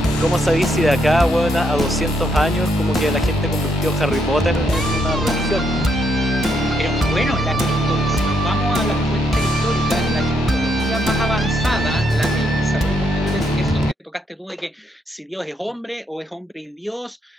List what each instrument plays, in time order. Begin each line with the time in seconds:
Already playing: tonewheel organ D4 A4 E5
0.04 fingered electric bass D1, distorted electric guitar D2 A2 D3, kick, crash
0.33 open hi-hat
0.61 fingered electric bass D#1, distorted electric guitar D#2 A#2 D#3, tonewheel organ D#4 A#4, snare, open hi-hat
0.65 tonewheel organ F5
0.91 open hi-hat
1.20 fingered electric bass C2, distorted electric guitar C3 G3 C4, tonewheel organ C4 G4 D5, kick, open hi-hat
1.50 open hi-hat
1.77 fingered electric bass D1, distorted electric guitar D2 A2 D3, tonewheel organ D4 A4, snare, open hi-hat
1.81 tonewheel organ E5
2.07 open hi-hat
2.35 fingered electric bass G#1, distorted electric guitar G#2 D#3 G#3, tonewheel organ G#3 D#4 A#4, kick, open hi-hat
2.66 open hi-hat
2.94 fingered electric bass D1, distorted electric guitar D2 A2 D3, tonewheel organ D3 A3 E4, snare, open hi-hat
3.10 snare
3.21 fingered electric bass G1, distorted electric guitar G2 D3, tonewheel organ G3 D4 A4, kick, open hi-hat
3.25 distorted electric guitar G3
3.53 open hi-hat
3.82 open hi-hat
4.10 fingered electric bass D1, distorted electric guitar D2 A2 D3, tonewheel organ D3 A3 E4, snare
4.40 mid tom
4.55 floor tom
4.68 fingered electric bass D1, distorted electric guitar D2 A2 D3, tonewheel organ D3 A3 E4, kick, crash
4.73 lead electric guitar D5
5.18 lead electric guitar C5
5.26 fingered electric bass D#1, distorted electric guitar D#2 A#2 D#3, tonewheel organ D#3 A#3 F4, lead electric guitar G5, snare, ride bell
5.59 lead electric guitar F5
5.84 fingered electric bass C2, distorted electric guitar C3 G3 C4, tonewheel organ C3 G3 D4, lead electric guitar G5, kick, ride bell
6.43 fingered electric bass D1, distorted electric guitar D2 A2 D3, tonewheel organ D3 A3 E4, lead electric guitar F5, snare, ride bell
6.72 lead electric guitar F5
7.00 fingered electric bass D#1, distorted electric guitar D#2 A#2 D#3, lead electric guitar D5, kick, ride bell
7.31 fingered electric bass D1, distorted electric guitar D2 A2
7.59 fingered electric bass D1, distorted electric guitar D2 A2 D3, snare, ride bell
8.17 fingered electric bass G1, distorted electric guitar G2 D3 G3, tonewheel organ G3 D4 A4, kick, ride bell
8.75 fingered electric bass D1, distorted electric guitar D2 A2 D3, tonewheel organ D3 A3 E4, snare, ride bell
9.33 fingered electric bass D1, distorted electric guitar D2 A2 D3, lead electric guitar D5, kick, crash
9.90 fingered electric bass D#1, distorted electric guitar D#2 A#2 D#3, tonewheel organ D#3 A#3 F4, lead electric guitar G5, snare, ride bell
10.20 lead electric guitar F5
10.48 fingered electric bass C2, distorted electric guitar C3 G3 C4, tonewheel organ C3 G3 D4, lead electric guitar G5, kick, ride bell
10.79 snare
10.94 snare
11.06 fingered electric bass D1, distorted electric guitar D2 A2 D3, tonewheel organ D3 A3 E4, snare, ride bell
11.38 lead electric guitar A5
11.64 fingered electric bass D#1, distorted electric guitar D#2 A#2 D#3, kick, ride bell
11.94 fingered electric bass D1, distorted electric guitar D2 A2
12.09 snare
12.21 fingered electric bass D1, distorted electric guitar D2 A2 D3, snare, ride bell
12.80 fingered electric bass G1, distorted electric guitar G2 D3 G3, tonewheel organ G3 D4 A4, kick, ride bell
13.26 snare
13.38 fingered electric bass D1, distorted electric guitar D2 A2 D3, tonewheel organ D3 E4, snare
13.54 high tom
13.68 mid tom
13.83 floor tom